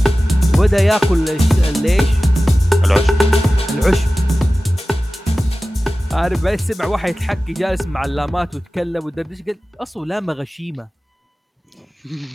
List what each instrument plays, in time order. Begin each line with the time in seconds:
Already playing: sub bass A1
0.05 kick, cross-stick, snare, closed hi-hat, shaker
0.17 sub bass D2, shaker
0.29 sub bass C2, closed hi-hat, open hi-hat, low conga
0.42 low conga, shaker
0.53 sub bass F2, kick, closed hi-hat, shaker
0.67 shaker
0.78 sub bass F2, closed hi-hat, open hi-hat
0.91 snare, shaker
1.02 kick, cross-stick, snare, closed hi-hat, shaker
1.15 shaker
1.26 closed hi-hat, open hi-hat
1.39 sub bass D2, snare, high conga, low conga, shaker
1.50 sub bass D2, kick, open hi-hat, shaker
1.63 snare, shaker
1.75 closed hi-hat, open hi-hat, high conga
1.87 sub bass A1, shaker
1.99 kick, cross-stick, snare, closed hi-hat, shaker
2.12 sub bass D2, shaker
2.23 sub bass C2, kick, closed hi-hat, open hi-hat, low conga
2.36 low conga, shaker
2.47 sub bass F2, kick, closed hi-hat, shaker
2.60 shaker
2.72 cross-stick, closed hi-hat, open hi-hat
2.84 sub bass D2, shaker
2.95 kick, cross-stick, snare, closed hi-hat, shaker
3.08 cross-stick, shaker
3.20 cross-stick, snare, closed hi-hat, open hi-hat, high conga
3.33 cross-stick, snare, closed hi-hat, shaker
3.44 sub bass D2, kick, closed hi-hat, shaker
3.57 snare, shaker
3.69 closed hi-hat, open hi-hat, high conga
3.81 sub bass A1, shaker
3.93 kick, cross-stick, snare, closed hi-hat, shaker
4.05 sub bass D2, shaker
4.17 sub bass C2, closed hi-hat, open hi-hat, low conga
4.29 low conga, shaker
4.41 sub bass F2, kick, closed hi-hat, high conga, shaker
4.54 shaker
4.65 sub bass F2, closed hi-hat, open hi-hat
4.78 snare, shaker
4.89 kick, cross-stick, snare, closed hi-hat, shaker
5.03 shaker
5.13 closed hi-hat, open hi-hat
5.26 sub bass D2, snare, high conga, low conga, shaker
5.38 sub bass D2, kick, open hi-hat, shaker
5.51 snare, shaker
5.62 closed hi-hat, open hi-hat, high conga
5.75 sub bass A1, shaker
5.86 kick, cross-stick, snare, closed hi-hat, shaker
5.99 sub bass D2, shaker
6.10 sub bass C2, kick, closed hi-hat, open hi-hat
6.23 low conga, shaker
6.35 sub bass F2, kick, closed hi-hat, shaker
6.47 shaker
6.59 sub bass F2, closed hi-hat, open hi-hat
6.72 shaker
6.83 kick, cross-stick, snare, closed hi-hat, shaker
6.96 shaker
7.07 closed hi-hat, open hi-hat, high conga
7.20 sub bass D2, shaker
7.31 sub bass D2, kick
7.56 open hi-hat, high conga
7.68 sub bass A1
7.80 kick, cross-stick
7.93 sub bass D2
8.04 sub bass C2, open hi-hat, low conga
8.17 low conga
8.28 sub bass F2, kick, high conga
8.52 sub bass F2, open hi-hat
8.77 kick, cross-stick
9.01 open hi-hat
9.14 sub bass D2, high conga, low conga
9.25 sub bass D2, kick
9.49 open hi-hat, high conga
9.62 sub bass A1
9.73 kick, cross-stick
9.86 sub bass D2
9.98 sub bass C2, kick, open hi-hat
10.10 low conga
10.22 sub bass F2, kick
10.46 open hi-hat
10.70 kick, cross-stick
10.94 sub bass C2, open hi-hat, high conga